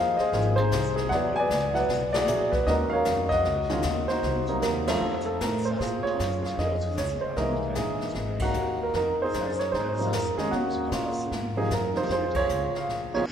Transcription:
Already playing: D#2 F3 A#3 D#4 G#4 C5 F5
0.17 G#4 C5 D#5, muted upright bass stroke, snare
0.32 G#1 F3 A#3 D#4 G#4, brush sweep, kick, snare
0.56 G#4 C5
0.60 D#4
0.71 C2, kick, snare, hi-hat pedal
0.96 G#4, snare
1.09 E2 F#3 B3 E4 G#4 D5 F#5, brush sweep, kick, snare
1.13 B4
1.36 D5 G#5
1.40 B4
1.50 C#2, kick, snare, hi-hat pedal
1.74 F#3 B3 E4 B4 F#5, snare
1.79 B4 D5
1.89 B1, brush sweep, kick, snare
2.13 F#4 G#4 D5, snare, ride
2.27 A#1 F#3 B3 E4 G#4, hi-hat pedal
2.52 B4, kick, snare
2.67 D#2 D#3 G#3 C#4 F#4 A#4 D#5, brush sweep, kick, snare
2.90 C#5 F5, muted upright bass stroke
2.94 A#4
3.05 F2, kick, snare, hi-hat pedal
3.29 F#4 A#4 D#5, kick, snare
3.44 C#2, brush sweep, kick, snare
3.69 D#3 G#3 C#4 F4, snare
3.82 D#2, kick, snare, hi-hat pedal
4.08 D#4 F#4 C5, snare
4.23 C2, brush sweep, kick, snare
4.48 C3 F#3 A#3 D#4
4.62 D#2 A#4, kick, snare, hi-hat pedal
4.87 F3 A3 C4 D#4 F4 A4, snare, ride
4.91 C4
5.01 F2, brush sweep
5.26 A4
5.41 A2 A#4, kick, snare, hi-hat pedal
5.65 C5
5.79 A#2 F4 G#4 C5, brush sweep, kick, snare
6.03 F4 G#4 C#5, muted upright bass stroke
6.19 F#2, kick, snare, hi-hat pedal
6.42 F5, snare
6.58 F2 G#4 D#5, brush sweep, kick, snare
6.97 C#2 C#5, kick, snare, hi-hat pedal
7.21 C5, muted upright bass stroke
7.36 C2 E3 G#3 A#3 D#4 E4 A#4 D#5, brush sweep, kick, snare
7.75 A#1 D#4 E4 G#4, kick, snare, hi-hat pedal
8.01 snare
8.14 G#1, brush sweep, kick, snare
8.39 D#4 F#4, kick, ride
8.44 A#3
8.54 D#2, hi-hat pedal
8.83 A#4
8.93 F2 A#4, brush sweep, kick, snare
8.98 D#4
9.19 C5, muted upright bass stroke
9.23 D#4 G#4
9.34 F#2, kick, snare, hi-hat pedal
9.56 C5 C#5, snare
9.72 G#2 D#4 G#4 C5, brush sweep, kick, snare
9.98 C3 F3 A#3 D#4
10.13 F2 A#4, kick, snare, hi-hat pedal
10.37 D#3 G#3 C#4 D#4 G#4, muted upright bass stroke, snare
10.51 D#2 A#3 C#4 F#4, brush sweep, kick, snare
10.91 A#2 A#3 C#4 F4, kick, snare, hi-hat pedal
11.31 G#2, brush sweep, kick, snare
11.57 C3 F3 A#3 D#4 G#4
11.71 F#2 A#4, kick, snare, hi-hat pedal
11.95 C3 F3 A#3 D#4 C5, snare
12.09 F2 F4 G#4 C5, brush sweep, kick, snare
12.34 F4 G#4 C#5, kick, ride
12.49 C#2, hi-hat pedal
12.74 F5, muted upright bass stroke, snare
12.88 A#1, brush sweep, kick, snare
13.14 C3 F3 A#3 D#4 F4 G#4 C#5

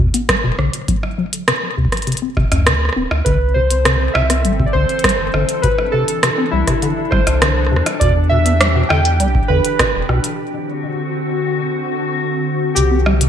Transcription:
0.00 E2
0.14 B3, closed hi-hat
0.29 G3, kick, cross-stick, closed hi-hat
0.44 E1 B2
0.59 B1 D3, cross-stick
0.74 closed hi-hat
0.88 F#3, kick, closed hi-hat
1.03 cross-stick
1.18 F#3
1.33 closed hi-hat
1.48 C3, cross-stick, closed hi-hat
1.77 D2 C3
1.85 kick
1.92 cross-stick, closed hi-hat
1.97 closed hi-hat
2.02 closed hi-hat
2.07 C3, closed hi-hat
2.12 closed hi-hat
2.17 closed hi-hat
2.22 C4
2.37 D1 C3, kick, cross-stick
2.52 D2 F#2, cross-stick, closed hi-hat
2.67 D3, cross-stick, closed hi-hat
2.81 cross-stick
2.85 cross-stick
2.89 cross-stick
2.93 D1 C4, cross-stick
3.11 D2, cross-stick
3.25 C2 D3 E3 C4 A4 B4, kick, closed hi-hat
3.54 C3 C5
3.71 closed hi-hat
3.85 C3, cross-stick, closed hi-hat
4.14 C2 C3 E5, cross-stick
4.30 C4, cross-stick, closed hi-hat
4.45 G1 G3, closed hi-hat
4.60 C3, kick
4.66 D5
4.73 C2 D3 C5
4.89 closed hi-hat
4.99 closed hi-hat
5.04 G3, kick, cross-stick, closed hi-hat
5.09 closed hi-hat
5.19 G1
5.34 G1 D3, cross-stick
5.49 closed hi-hat
5.62 C3 D4 B4, kick, closed hi-hat
5.78 cross-stick
5.92 C3 A4
6.08 closed hi-hat
6.23 C3, cross-stick, closed hi-hat
6.38 C4
6.51 C2 G3 E4
6.68 C3, kick, cross-stick, closed hi-hat
6.82 D3, closed hi-hat
7.11 G1 G3 C5, kick, cross-stick
7.27 C2, cross-stick, closed hi-hat
7.42 D3, cross-stick, closed hi-hat
7.57 cross-stick
7.67 cross-stick
7.71 E2 C3
7.76 cross-stick
7.86 cross-stick, closed hi-hat
8.00 E2 B2 G4 D5, kick, closed hi-hat
8.29 B2 E5
8.46 B3, closed hi-hat
8.61 G3, cross-stick, closed hi-hat
8.75 B2
8.89 E2 D3 G5, cross-stick
9.05 closed hi-hat
9.20 B1 G3, closed hi-hat
9.35 kick
9.48 E2 D3 B4
9.65 closed hi-hat
9.79 B2, kick, cross-stick, closed hi-hat
9.94 E1
10.09 B1 B2, cross-stick
10.24 closed hi-hat
10.39 D3 C4 F#4
12.75 C2 C3 E3 C4 G4 A4, closed hi-hat, shaker
12.91 C4
13.06 G3, cross-stick
13.21 C3, closed hi-hat

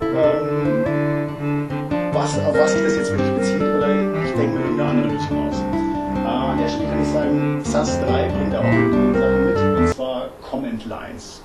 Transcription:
Already playing: A4
0.02 E4
0.12 C3 A#4
0.23 D4 A4
0.44 D3
0.65 E4 C5
0.86 D3 E4 D5
1.28 D4
1.39 D3
1.70 D3 C4
1.91 F3 D4
2.12 D3 A4
2.33 G2 D4
2.54 G3 C4 A#4
2.76 E4
2.97 D4
3.08 G2
3.16 C4 G4
3.38 G3 A#4
3.59 D4 A4
3.81 G3 D4
4.01 G4
4.13 E3
4.24 C4
4.33 A#2 F4
4.43 E4
4.56 C3
4.65 A#3 F4
4.77 D3
4.85 D4 E4
5.07 D4 A4
5.20 D3
5.30 D2 D4
5.52 C2 C4
5.73 E4
5.95 D4
6.05 C2
6.15 C4
6.37 D2
6.58 D4
6.80 D2 D4
7.22 C4
7.33 D3
7.65 D2 A#3
7.87 F2 C4
8.08 F2 G4
8.29 C2 D4
8.51 C4
8.62 A#2
8.72 E4 G4
8.93 C2 D4
9.14 C4 A#4
9.24 C2
9.56 G2 D4 A4
9.77 E2 D4

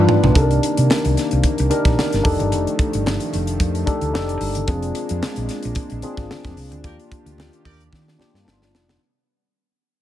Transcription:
Already playing: G3 B3 D4 D#4 F4 B4
0.09 floor tom
0.23 B1, floor tom, high conga
0.34 C2 C3 D#3 A#3 D4 D#4 G4 A4, kick, closed hi-hat, muted conga
0.42 A#4
0.51 closed hi-hat
0.63 closed hi-hat
0.77 C3, closed hi-hat
0.90 snare, high conga
1.05 C2, closed hi-hat
1.17 snare, closed hi-hat
1.31 C2, closed hi-hat
1.44 kick, closed hi-hat, muted conga
1.58 C2, closed hi-hat
1.70 D4 D#4 G4 A#4, closed hi-hat, muted conga
1.85 A#1, kick, snare, closed hi-hat
1.98 snare, high conga
2.13 G1, snare, closed hi-hat
2.23 F1 F3 A3 D4 D#4 G4 A4, kick, open hi-hat
2.39 G1, closed hi-hat, high conga
2.52 F1, closed hi-hat, muted conga
2.67 closed hi-hat
2.79 kick, closed hi-hat
2.93 G1, closed hi-hat
3.06 snare, high conga
3.20 closed hi-hat
3.33 F1, closed hi-hat, low conga
3.47 closed hi-hat
3.60 F2, kick, closed hi-hat, muted conga
3.75 closed hi-hat
3.86 D4 D#4 G4 A4, kick, closed hi-hat, muted conga, low conga
4.01 D2, closed hi-hat
4.13 F1 D4 D#4 G4 A4, snare, high conga
4.29 closed hi-hat
4.41 G1, open hi-hat
4.55 closed hi-hat, high conga
4.67 F1 G#3 A#3 C4 D4 F4 G#4, kick, closed hi-hat, muted conga
4.82 closed hi-hat
4.95 closed hi-hat
5.09 F2, closed hi-hat
5.22 snare, high conga
5.36 A#1, closed hi-hat
5.49 snare, closed hi-hat
5.63 A#1, closed hi-hat
5.75 kick, closed hi-hat, muted conga
5.90 A#1, closed hi-hat
6.02 C4 D4 F4 G#4, closed hi-hat, muted conga
6.17 G#1, kick, snare, closed hi-hat
6.31 snare, high conga
6.45 F1, kick, snare, closed hi-hat
6.57 C2, open hi-hat
6.71 D2, closed hi-hat, high conga
6.84 D#2 D#3 A#3 D4 F4 G4 A#4 D5, kick, closed hi-hat, muted conga
7.00 closed hi-hat
7.12 kick, closed hi-hat
7.26 D2, closed hi-hat
7.38 snare, high conga
7.53 closed hi-hat
7.65 D#2 G4 A#4 D5, kick, open hi-hat, low conga
7.80 closed hi-hat
7.93 D#3, kick, snare
8.08 snare
8.18 A#3 D4 F4 G4, snare, muted conga, low conga
8.34 G2, snare
8.45 G1 G3 B3 D4 D#4 E4, snare, high conga
8.52 F4
8.62 snare
8.74 F1, snare
8.89 snare, high conga

